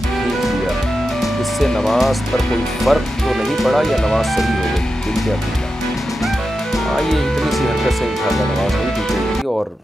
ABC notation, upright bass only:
X:1
M:4/4
L:1/8
Q:"Swing" 1/4=152
K:A
V:1 name="Upright bass" clef=bass
E,,,2 E,,, E,,, G,,,2 G,,,2 | B,,,2 G,,,2 E,,,2 E,,, B,,, | A,,,2 A,,, A,,, C,,2 C,,2 | E,,,2 G,,,2 E,,,2 E,,, G,,, |
A,,,2 A,,, A,,, C,,2 C,,2 | E,,2 C,,2 A,,,2 A,,, D,, |]